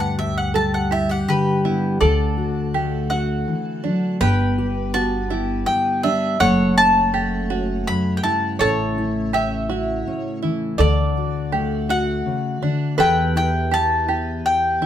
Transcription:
0.00 1.23 D2 medium
0.00 1.97 G2 medium
0.00 0.18 G4 medium
0.00 0.53 B4 medium
0.00 0.17 F#5 medium
0.19 0.54 G4 medium
0.19 0.35 E5 medium
0.38 0.54 F#5 medium
0.54 1.97 G3 medium
0.54 0.91 G4 medium
0.54 0.90 A4 medium
0.54 0.72 A5 medium
0.74 0.90 F#5 medium
0.91 1.09 E4 medium
0.91 1.63 G4 medium
0.91 1.09 E5 medium
1.09 2.01 G4 medium
1.09 1.27 F#5 medium
1.28 1.97 D3 medium
1.28 1.97 G4 medium
1.28 2.00 B4 medium
1.65 1.97 B3 medium
1.65 2.00 E4 medium
2.01 3.44 D2 medium
2.01 4.16 D3 medium
2.01 6.36 D3 medium
2.01 4.19 A3 medium
2.01 4.17 A4 medium
2.01 2.73 A4 medium
2.01 3.07 D5 medium
2.01 4.19 F#5 medium
2.37 3.10 F#4 medium
2.74 4.21 A3 medium
2.74 3.10 G4 medium
3.10 3.83 F#4 medium
3.10 4.16 F#4 medium
3.10 4.16 F#5 medium
3.48 3.84 E3 medium
3.84 4.21 F#3 medium
3.84 4.20 D4 medium
4.20 5.63 G1 loud
4.20 6.36 G2 medium
4.20 6.38 G3 medium
4.20 6.38 B3 medium
4.20 4.93 G4 medium
4.20 6.47 B4 loud
4.20 4.94 G5 loud
4.58 5.30 G4 medium
4.94 5.67 B3 medium
4.94 5.30 F#4 medium
4.94 5.63 A5 loud
5.30 6.02 E4 medium
5.30 6.36 G4 medium
5.66 6.36 B3 medium
5.66 6.01 G5 loud
6.03 6.36 G3 medium
6.03 6.40 D4 medium
6.03 6.38 E5 medium
6.40 7.83 F#1 loud
6.40 7.86 F#2 medium
6.40 10.75 C#3 medium
6.40 12.94 A3 medium
6.40 7.12 A4 medium
6.40 8.58 C#5 loud
6.40 8.57 F#5 medium
6.40 6.77 F#5 loud
6.78 7.51 C#4 medium
6.78 7.87 A5 loud
7.14 9.34 A3 medium
7.14 7.49 G4 medium
7.50 8.97 C#4 medium
7.50 8.22 F#4 medium
7.87 8.23 F#2 medium
7.87 8.17 B5 loud
8.17 8.23 G5 medium
8.23 8.60 G2 medium
8.23 8.59 E4 medium
8.23 8.59 A5 medium
8.59 10.02 A1 medium
8.59 10.79 A2 medium
8.59 10.78 E4 medium
8.59 9.32 A4 medium
8.59 10.38 C#5 medium
8.59 9.36 A5 loud
8.98 9.70 E4 medium
9.33 10.06 C#4 medium
9.33 9.69 G4 medium
9.33 10.03 E5 medium
9.69 10.76 E4 medium
9.69 10.41 F#4 medium
10.07 10.75 C#4 medium
10.42 10.79 E3 medium
10.42 10.78 E4 medium
10.78 12.21 D2 medium
10.78 12.25 D3 medium
10.78 11.51 A4 medium
10.78 13.05 D5 loud
10.78 11.93 D5 medium
10.78 12.96 F#5 medium
11.17 11.89 F#4 medium
11.52 12.99 A3 medium
11.52 11.88 G4 medium
11.89 12.61 F#4 medium
11.89 12.95 F#4 medium
11.89 12.95 F#5 medium
12.26 12.61 C#3 medium
12.62 12.98 D3 medium
12.62 12.98 D4 medium
12.98 14.80 E2 medium
12.98 14.41 E2 medium
12.98 14.85 E3 medium
12.98 14.85 B3 medium
12.98 14.85 G4 medium
12.98 13.70 A4 medium
12.98 14.85 B4 loud
12.98 13.36 G5 loud
13.36 14.07 E4 medium
13.36 13.73 G5 loud
13.71 14.85 B3 medium
13.71 14.07 G4 medium
13.71 14.45 A5 loud
14.08 14.85 E4 medium
14.08 14.80 G4 medium
14.46 14.85 G5 loud
14.81 14.85 E2 medium
14.81 14.85 E4 medium

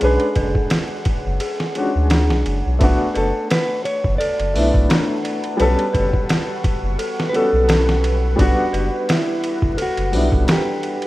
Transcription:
0.00 0.18 B1 loud
0.00 1.71 G#3 medium
0.00 1.72 C#4 medium
0.00 1.73 D4 medium
0.00 2.43 G#4 medium
0.00 2.78 C#5 medium
0.00 2.76 F#5 medium
0.00 2.78 G#5 medium
0.00 ride medium
0.04 1.73 B4 loud
0.20 ride soft
0.36 0.53 F#1 loud
0.36 1.37 B4 medium
0.36 kick medium
0.36 ride medium
0.55 kick loud
0.70 snare loud
0.70 ride medium
1.05 kick loud
1.05 ride medium
1.26 1.39 F#1 loud
1.40 1.74 G#4 medium
1.40 ride medium
1.60 snare soft
1.75 1.95 G#3 medium
1.75 1.96 C#4 medium
1.75 1.96 D4 medium
1.75 1.96 F#4 medium
1.75 ride medium
1.95 2.32 D2 loud
2.10 2.44 D4 loud
2.10 snare loud
2.10 ride medium
2.30 2.44 B1 medium
2.30 snare soft
2.46 2.62 F#1 loud
2.46 ride medium
2.66 2.79 B1 medium
2.79 2.97 B1 loud
2.79 4.50 A3 medium
2.79 4.51 B3 medium
2.79 4.52 D4 medium
2.79 11.07 B4 medium
2.79 11.07 F#5 medium
2.79 5.57 A5 medium
2.79 kick loud
2.79 ride medium
2.83 4.52 F#4 medium
3.14 3.32 F#1 medium
3.14 3.51 A4 medium
3.14 4.16 B4 medium
3.14 ride medium
3.50 3.85 B4 medium
3.50 snare loud
3.50 ride loud
3.85 4.18 C#5 loud
3.85 ride medium
4.04 4.18 F#1 loud
4.04 kick medium
4.18 4.53 A4 medium
4.18 5.55 D5 loud
4.18 ride medium
4.39 4.56 F#1 medium
4.39 ride soft
4.53 4.71 B1 loud
4.53 5.55 A3 medium
4.53 5.56 B3 medium
4.53 5.56 D4 medium
4.53 open hi-hat medium
4.58 5.57 E4 medium
4.74 4.88 B1 medium
4.74 kick medium
4.89 5.23 D4 loud
4.89 snare loud
4.89 ride medium
5.25 ride medium
5.44 ride soft
5.57 5.76 B1 loud
5.57 7.29 G3 medium
5.57 7.30 B3 medium
5.57 7.30 C#4 medium
5.57 6.60 B4 medium
5.57 8.36 G5 medium
5.57 8.36 C#6 medium
5.57 ride medium
5.62 7.31 A4 loud
5.79 ride soft
5.93 6.11 F#1 loud
5.93 6.95 B4 medium
5.93 kick medium
5.93 ride medium
6.13 kick medium
6.29 snare loud
6.29 ride medium
6.64 kick loud
6.64 ride medium
6.82 6.97 F#1 loud
6.99 7.32 A4 medium
6.99 ride medium
7.20 snare medium
7.29 7.53 G3 medium
7.29 7.35 B4 medium
7.34 7.54 B3 medium
7.34 7.54 C#4 medium
7.34 7.54 F#4 medium
7.34 8.43 A4 loud
7.34 ride medium
7.52 8.35 B1 loud
7.68 8.01 C#4 loud
7.68 snare loud
7.68 ride medium
7.89 snare medium
8.04 ride medium
8.36 8.55 B1 loud
8.36 10.08 G3 medium
8.36 10.08 B3 medium
8.36 10.09 D4 medium
8.36 kick loud
8.36 ride medium
8.40 10.10 F#4 loud
8.40 9.05 F#4 loud
8.73 8.90 F#1 medium
8.73 9.75 B4 medium
8.73 ride medium
9.09 9.76 E4 medium
9.09 snare loud
9.09 ride medium
9.44 ride medium
9.62 9.76 F#1 loud
9.62 kick loud
9.77 10.11 A4 medium
9.77 ride medium
9.82 10.52 F#4 medium
9.97 10.15 F#1 medium
9.97 ride soft
10.12 10.30 B1 loud
10.12 11.07 G3 medium
10.12 11.07 B3 medium
10.12 11.07 D4 medium
10.12 11.07 E4 medium
10.12 open hi-hat medium
10.32 10.46 B1 loud
10.32 kick loud
10.47 10.81 D4 loud
10.47 snare loud
10.47 ride medium
10.52 11.07 G4 loud
10.83 ride medium
11.02 ride soft

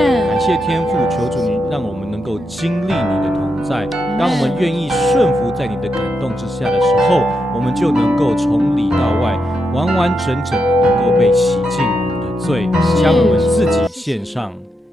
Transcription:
0.00 0.93 A1 medium
0.00 2.91 E2 medium
0.00 0.94 G3 medium
0.00 2.60 B3 medium
0.00 0.82 C4 medium
0.00 1.77 D4 medium
0.00 0.21 G4 medium
0.00 2.74 A4 medium
0.00 0.66 B4 medium
0.00 0.97 D5 loud
0.06 0.36 C5 medium
0.06 0.18 G5 medium
0.14 0.26 A5 medium
0.22 0.48 G4 medium
0.22 0.34 G5 medium
0.30 0.42 A5 medium
0.36 2.93 C5 medium
0.36 0.49 G5 medium
0.44 0.57 A5 medium
0.50 2.90 G4 soft
0.50 0.65 G5 medium
0.60 0.73 A5 medium
0.67 0.97 B4 medium
0.67 4.60 G5 medium
0.83 0.95 C4 medium
0.94 2.89 A1 medium
0.94 3.23 G3 soft
0.94 2.91 C4 medium
0.94 4.88 B4 soft
0.98 2.57 D5 medium
2.58 4.95 F#4 medium
2.58 3.14 D5 medium
2.90 4.94 G1 medium
2.90 6.81 G4 medium
2.90 4.61 E5 loud
3.24 4.55 G3 medium
3.58 4.22 B3 medium
3.92 4.95 A4 medium
3.92 4.94 F#5 loud
4.23 5.57 B3 medium
4.57 5.25 G3 medium
4.89 6.96 C2 medium
4.89 6.64 B4 medium
4.89 6.64 G5 loud
5.26 6.63 G3 medium
5.58 6.29 B3 medium
5.93 7.94 E4 medium
5.93 6.98 C5 loud
6.30 8.93 B3 medium
6.64 7.29 G3 medium
6.64 8.93 B4 medium
6.64 8.93 G5 loud
6.81 7.95 D5 medium
6.81 7.09 B5 loud
6.97 8.93 C2 loud
6.97 10.86 C5 loud
6.97 8.62 A5 loud
7.30 8.58 G3 medium
7.62 8.27 D4 medium
7.95 9.86 E4 medium
7.95 8.94 D5 medium
7.95 8.93 B5 loud
8.28 8.94 D4 medium
8.60 8.93 G3 medium
8.90 10.85 F1 medium
8.90 10.86 F2 loud
8.90 10.87 E5 loud
8.90 10.86 C6 loud
9.22 10.51 A3 medium
9.54 10.17 C4 medium
9.87 10.86 E4 medium
9.87 10.86 A4 loud
9.87 10.86 F5 loud
10.18 10.85 C4 medium
10.52 10.86 A3 medium
10.52 10.83 B4 medium
10.52 11.05 G5 loud
10.83 12.75 B1 medium
10.83 13.87 B4 medium
10.83 12.17 G#5 loud
11.15 12.42 F#3 medium
11.47 12.08 C#4 medium
11.64 12.74 D#5 loud
11.64 11.90 B5 loud
11.79 13.65 D#4 medium
11.79 12.75 C#5 loud
11.79 12.75 A#5 loud
12.10 12.75 C#4 medium
12.43 12.76 F#3 medium
12.73 13.87 E1 medium
12.73 13.87 E2 loud
12.73 13.87 D#5 loud
12.73 13.87 B5 loud
13.05 13.87 G#3 medium
13.37 13.87 B3 medium
13.66 13.87 D#4 medium
13.66 13.87 G#4 medium
13.66 13.87 E5 loud

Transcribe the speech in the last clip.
感谢天父，求主你让我们能够经历你的同在。当我们愿意顺服在你的感动之下的时候，我们就能够从里到外完完整整的能够被洗净我们的罪，将我们自己献上。